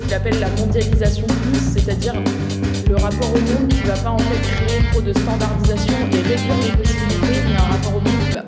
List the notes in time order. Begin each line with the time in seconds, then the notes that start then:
Already playing: G1
0.08 closed hi-hat
0.32 snare, closed hi-hat
0.45 snare, high conga
0.57 closed hi-hat
0.70 low conga
0.81 closed hi-hat
0.92 kick
1.05 kick, closed hi-hat, high conga
1.28 A#1, snare, closed hi-hat
1.41 snare
1.53 snare, closed hi-hat
1.66 high conga
1.78 kick, closed hi-hat
1.90 closed hi-hat, low conga
2.02 closed hi-hat
2.14 G2
2.26 snare, closed hi-hat
2.39 snare, high conga
2.50 closed hi-hat
2.62 snare, low conga
2.74 closed hi-hat
2.86 kick
2.97 G2, kick, closed hi-hat, high conga
3.11 D2, closed hi-hat
3.22 closed hi-hat
3.35 snare
3.46 snare, closed hi-hat
3.60 high conga
3.71 G1 G3, kick, closed hi-hat
3.84 snare, low conga
3.95 closed hi-hat
4.19 A#3, snare, closed hi-hat
4.32 D4, snare, high conga
4.43 G3, closed hi-hat
4.56 low conga
4.68 A#3, closed hi-hat
4.80 A#3, kick
4.92 kick, closed hi-hat, high conga
5.16 A#1, snare, closed hi-hat
5.29 snare
5.40 snare, closed hi-hat
5.53 high conga
5.64 kick, closed hi-hat
5.77 D4, closed hi-hat, low conga
5.88 A#3, snare, closed hi-hat
6.01 G2
6.12 snare, closed hi-hat
6.25 D4, snare, high conga
6.37 C4, closed hi-hat
6.49 F4, snare, low conga
6.61 G3, closed hi-hat
6.74 kick
6.85 G1 A#3, kick, closed hi-hat, high conga
6.97 closed hi-hat
7.09 F3, closed hi-hat
7.22 D4, snare
7.33 snare, closed hi-hat
7.46 D2 G3, high conga
7.58 G1 G3, kick, closed hi-hat
7.70 snare, low conga
7.83 closed hi-hat
8.06 A#3, snare, closed hi-hat
8.19 D4, snare, high conga
8.31 G3, closed hi-hat